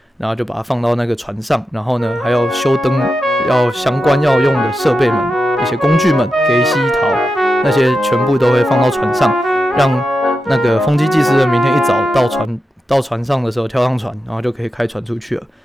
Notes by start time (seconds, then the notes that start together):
1.98 A#4
2.20 F#2 C#5
2.48 A#3 C#4 F#4
2.73 C#3
2.98 A#3 C#4 F#4 D#5
3.22 B2 C#5
3.50 B3 D#4 F#4 B4
3.74 F#2 F#4
4.02 B3 D#4 F#4
4.27 F#2 A#4
4.55 A#3 C#4 F#4 G#4
4.79 C#3 F#4
5.06 A#3 C#4 F4 F#4
5.30 B2 F#4
5.57 B3 D#4 F#4 G#4
5.80 F#2 C#5
6.10 B3 D#4 F#4
6.32 D#3 D#5
6.62 A#3 D#4 F#4
6.73 B4
6.83 A#2 A#4
7.13 A#3 D#4 F#4 G#4
7.36 G#2 F#4
7.64 G#3 C4 A#4
7.68 D#4
7.87 C5
7.92 G#2
8.19 G#3 C4 D#4
8.39 C#3 A#4
8.68 G#3 C#4 F4 G#4
8.93 G#2 F#4
9.19 G#3 C#4 F4
9.23 F4
9.43 F#2 F#4
9.72 A#3 C#4 F#4 G#4
9.94 C#3 C#5
10.22 A#3 C#4 F#4
10.46 G#2 A#4
10.74 G#3 C4 D#4
10.97 G#2 F#4
11.25 G#3 C4 D#4
11.48 C#3 F4
11.79 G#3 C#4 F4
12.03 G#2
12.30 G#3 C#4 F4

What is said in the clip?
然后就把它放到那个船上，然后呢，还要修灯，要相关要用的设备们、一些工具们，给吸陶那些全部都会放到船上，让那个风机技师呢明天一早到船 到船上的时候跳上船，然后就可以开船出去了。